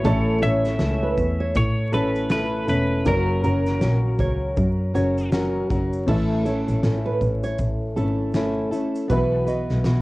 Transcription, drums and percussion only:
0.05 kick loud
0.05 shaker medium
0.43 shaker soft
0.65 snare soft
0.65 shaker medium
0.79 snare loud
0.79 shaker medium
1.18 kick medium
1.18 shaker medium
1.55 kick loud
1.55 shaker medium
1.93 shaker soft
2.15 shaker soft
2.30 snare loud
2.30 shaker medium
2.68 shaker medium
3.05 kick loud
3.05 shaker medium
3.44 shaker medium
3.66 snare soft
3.66 shaker soft
3.81 snare loud
3.81 shaker medium
4.19 kick medium
4.19 shaker soft
4.57 kick loud
4.57 shaker medium
4.95 shaker medium
5.18 shaker soft
5.32 snare loud
5.32 shaker medium
5.70 kick loud
5.70 shaker medium
5.93 shaker medium
6.08 kick loud
6.08 crash medium
6.46 shaker soft
6.68 shaker soft
6.83 snare loud
6.83 shaker medium
7.21 kick medium
7.21 shaker soft
7.44 shaker medium
7.59 kick medium
7.59 shaker medium
7.97 shaker soft
8.34 snare loud
8.34 shaker medium
8.73 shaker medium
8.95 shaker medium
9.10 kick loud
9.10 shaker medium
9.47 shaker medium
9.69 snare soft
9.84 snare loud
9.84 shaker medium

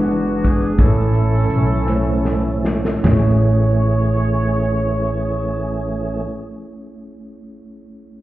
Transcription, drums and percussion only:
0.11 closed hi-hat soft
0.44 kick medium
0.44 closed hi-hat medium
0.79 kick medium
0.79 closed hi-hat medium
1.13 closed hi-hat soft
1.50 closed hi-hat medium
1.87 snare soft
2.25 snare medium
2.65 snare medium
2.85 snare medium
3.04 snare medium
3.04 floor tom medium
3.04 ride bell medium

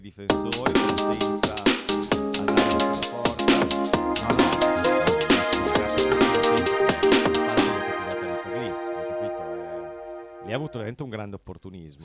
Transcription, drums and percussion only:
0.30 kick loud
0.30 closed hi-hat medium
0.30 shekere medium
0.52 open hi-hat loud
0.52 shekere medium
0.66 kick loud
0.66 cross-stick medium
0.66 shekere soft
0.75 snare loud
0.75 closed hi-hat medium
0.75 shekere medium
0.89 kick medium
0.89 closed hi-hat medium
0.97 open hi-hat loud
0.97 shekere medium
1.12 shekere soft
1.21 closed hi-hat medium
1.21 shekere soft
1.43 kick loud
1.43 cross-stick soft
1.43 open hi-hat loud
1.43 shekere loud
1.57 closed hi-hat medium
1.57 shekere soft
1.66 snare loud
1.66 closed hi-hat medium
1.66 shekere soft
1.89 open hi-hat loud
1.89 shekere medium
2.02 shekere soft
2.12 kick loud
2.12 closed hi-hat medium
2.12 shekere medium
2.34 open hi-hat loud
2.34 shekere medium
2.48 cross-stick medium
2.48 shekere soft
2.57 snare loud
2.57 closed hi-hat medium
2.57 shekere soft
2.71 closed hi-hat medium
2.80 open hi-hat loud
2.80 shekere medium
2.94 shekere soft
3.02 closed hi-hat medium
3.02 shekere medium
3.25 kick loud
3.25 cross-stick soft
3.25 open hi-hat loud
3.25 shekere loud
3.39 closed hi-hat medium
3.39 shekere soft
3.48 snare loud
3.48 closed hi-hat medium
3.48 shekere medium
3.62 kick loud
3.71 open hi-hat loud
3.71 shekere loud
3.84 shekere soft
3.93 kick loud
3.93 closed hi-hat medium
3.93 shekere soft
4.16 open hi-hat loud
4.16 shekere medium
4.30 kick loud
4.30 cross-stick medium
4.30 shekere soft
4.39 snare loud
4.39 closed hi-hat medium
4.39 shekere soft
4.53 kick medium
4.53 closed hi-hat medium
4.61 open hi-hat loud
4.61 shekere medium
4.76 shekere soft
4.84 closed hi-hat medium
4.84 shekere medium
5.07 kick loud
5.07 cross-stick soft
5.07 open hi-hat loud
5.07 shekere medium
5.21 closed hi-hat medium
5.21 shekere soft
5.30 snare loud
5.30 closed hi-hat medium
5.30 shekere medium
5.53 open hi-hat loud
5.53 shekere loud
5.67 shekere soft
5.74 kick loud
5.74 closed hi-hat medium
5.74 shekere medium
5.88 shekere soft
5.98 open hi-hat loud
5.98 shekere loud
6.11 cross-stick medium
6.11 shekere soft
6.21 snare loud
6.21 closed hi-hat medium
6.21 shekere soft
6.34 closed hi-hat medium
6.43 open hi-hat loud
6.43 shekere loud
6.57 closed hi-hat soft
6.57 shekere soft
6.66 closed hi-hat medium
6.66 shekere medium
6.89 kick loud
6.89 cross-stick soft
6.89 open hi-hat loud
6.89 shekere loud
7.03 closed hi-hat medium
7.03 shekere soft
7.11 snare loud
7.11 closed hi-hat medium
7.11 shekere medium
7.25 kick loud
7.34 open hi-hat medium
7.34 shekere medium
7.49 shekere soft
7.57 snare loud

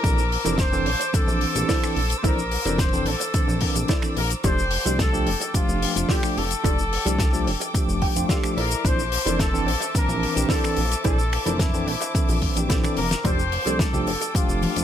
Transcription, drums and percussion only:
0.04 kick loud
0.04 closed hi-hat medium
0.04 shaker medium
0.18 shaker medium
0.32 open hi-hat loud
0.46 closed hi-hat medium
0.46 shaker medium
0.58 kick loud
0.58 snare loud
0.58 closed hi-hat medium
0.58 shaker medium
0.73 shaker soft
0.86 open hi-hat loud
1.01 closed hi-hat medium
1.01 shaker medium
1.14 kick loud
1.14 closed hi-hat medium
1.14 shaker medium
1.28 shaker soft
1.41 open hi-hat loud
1.56 closed hi-hat medium
1.56 shaker medium
1.69 kick loud
1.69 snare loud
1.69 open hi-hat medium
1.69 shaker medium
1.84 finger snap medium
1.84 shaker soft
1.96 open hi-hat loud
2.10 closed hi-hat medium
2.10 shaker medium
2.24 kick loud
2.24 closed hi-hat medium
2.24 shaker medium
2.39 shaker medium
2.51 open hi-hat loud
2.65 closed hi-hat medium
2.65 shaker medium
2.78 kick loud
2.78 snare loud
2.78 closed hi-hat medium
2.78 shaker medium
2.93 shaker medium
3.06 open hi-hat loud
3.21 closed hi-hat medium
3.21 shaker medium
3.34 kick loud
3.34 closed hi-hat medium
3.34 shaker medium
3.49 shaker soft
3.61 kick medium
3.61 open hi-hat loud
3.76 closed hi-hat medium
3.76 shaker medium
3.88 kick loud
3.88 snare loud
3.88 closed hi-hat medium
3.88 shaker medium
4.02 finger snap medium
4.02 shaker soft
4.17 open hi-hat loud
4.30 closed hi-hat medium
4.30 shaker medium
4.44 kick loud
4.44 closed hi-hat medium
4.44 shaker medium
4.59 shaker soft
4.71 open hi-hat loud
4.86 closed hi-hat medium
4.86 shaker medium
4.99 kick loud
4.99 snare loud
4.99 closed hi-hat medium
4.99 shaker medium
5.14 shaker soft
5.27 open hi-hat loud
5.41 closed hi-hat medium
5.41 shaker medium
5.54 kick loud
5.54 closed hi-hat medium
5.54 shaker medium
5.69 shaker medium
5.82 open hi-hat loud
5.96 closed hi-hat medium
5.96 shaker medium
6.09 kick loud
6.09 snare loud
6.09 open hi-hat medium
6.09 shaker medium
6.23 finger snap medium
6.23 shaker medium
6.37 open hi-hat loud
6.51 closed hi-hat medium
6.51 shaker medium
6.64 kick loud
6.64 closed hi-hat medium
6.64 shaker medium
6.79 shaker medium
6.93 open hi-hat loud
7.06 closed hi-hat medium
7.06 shaker medium
7.19 kick loud
7.19 snare loud
7.19 closed hi-hat medium
7.19 shaker medium
7.34 shaker medium
7.47 open hi-hat loud
7.61 closed hi-hat medium
7.61 shaker medium
7.74 kick loud
7.74 closed hi-hat medium
7.74 shaker medium
7.89 shaker soft
8.02 kick medium
8.02 open hi-hat loud
8.16 closed hi-hat medium
8.16 shaker medium
8.29 kick loud
8.29 snare loud
8.29 closed hi-hat medium
8.29 shaker medium
8.44 finger snap medium
8.44 shaker medium
8.58 open hi-hat loud
8.71 closed hi-hat medium
8.71 shaker medium
8.85 kick loud
8.85 closed hi-hat medium
8.85 shaker medium
8.99 shaker medium
9.12 open hi-hat loud
9.27 closed hi-hat medium
9.27 shaker medium
9.39 kick loud
9.39 snare loud
9.39 closed hi-hat medium
9.39 shaker medium
9.55 shaker soft
9.68 open hi-hat loud
9.82 closed hi-hat medium
9.82 shaker medium
9.95 kick loud
9.95 closed hi-hat medium
9.95 shaker medium
10.09 shaker medium
10.23 open hi-hat loud
10.37 closed hi-hat medium
10.37 shaker medium
10.49 kick loud
10.49 snare loud
10.49 open hi-hat medium
10.49 shaker medium
10.64 finger snap medium
10.64 shaker soft
10.77 open hi-hat loud
10.91 closed hi-hat medium
10.91 shaker medium
11.04 kick loud
11.04 closed hi-hat medium
11.04 shaker medium
11.19 shaker medium
11.33 finger snap medium
11.33 open hi-hat loud
11.46 closed hi-hat medium
11.46 shaker medium
11.59 kick loud
11.59 snare loud
11.59 closed hi-hat medium
11.59 shaker medium
11.74 shaker soft
11.88 open hi-hat loud
12.01 closed hi-hat medium
12.01 shaker medium
12.15 kick loud
12.15 closed hi-hat medium
12.15 shaker medium
12.28 open hi-hat medium
12.28 shaker soft
12.42 kick medium
12.42 open hi-hat medium
12.57 closed hi-hat medium
12.57 shaker medium
12.70 kick loud
12.70 snare loud
12.70 closed hi-hat medium
12.70 high tom medium
12.70 shaker medium
12.84 finger snap medium
12.84 high tom medium
12.84 shaker medium
12.97 open hi-hat loud
13.11 snare medium
13.11 closed hi-hat medium
13.11 shaker medium
13.25 kick loud
13.25 closed hi-hat medium
13.25 low conga medium
13.25 cabasa soft
13.25 shaker medium
13.39 shaker soft
13.52 open hi-hat loud
13.52 cabasa medium
13.67 closed hi-hat medium
13.67 shaker medium
13.79 kick loud
13.79 snare loud
13.79 closed hi-hat medium
13.79 cabasa medium
13.79 shaker medium
13.93 high bongo medium
13.93 low conga medium
13.93 cabasa soft
13.93 shaker medium
14.07 open hi-hat loud
14.07 cabasa medium
14.21 closed hi-hat medium
14.21 cabasa soft
14.21 shaker medium
14.35 kick loud
14.35 closed hi-hat medium
14.35 cabasa medium
14.35 shaker medium
14.49 cabasa soft
14.49 shaker soft
14.62 open hi-hat loud
14.62 high bongo soft
14.62 high conga medium
14.62 cabasa loud
14.76 closed hi-hat medium
14.76 cabasa soft
14.76 shaker medium

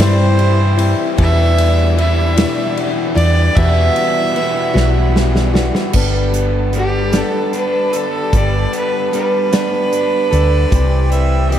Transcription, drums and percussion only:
0.00 snare loud
0.00 ride loud
0.39 ride medium
0.79 ride medium
1.18 kick loud
1.18 ride loud
1.58 ride medium
1.98 ride medium
2.37 snare loud
2.37 ride loud
2.77 ride medium
3.17 ride medium
3.57 kick loud
3.57 ride loud
3.96 ride medium
4.36 ride medium
4.76 snare medium
5.16 snare medium
5.36 snare medium
5.55 snare loud
5.75 snare medium
5.93 kick loud
5.93 crash loud
6.34 closed hi-hat medium
6.73 closed hi-hat medium
7.13 snare loud
7.13 closed hi-hat medium
7.53 closed hi-hat medium
7.93 closed hi-hat medium
8.33 kick loud
8.33 closed hi-hat medium
8.73 closed hi-hat medium
9.13 closed hi-hat medium
9.53 snare loud
9.53 closed hi-hat medium
9.93 closed hi-hat medium
10.33 closed hi-hat medium
10.72 kick loud
10.72 closed hi-hat medium
11.12 closed hi-hat medium
11.52 closed hi-hat medium

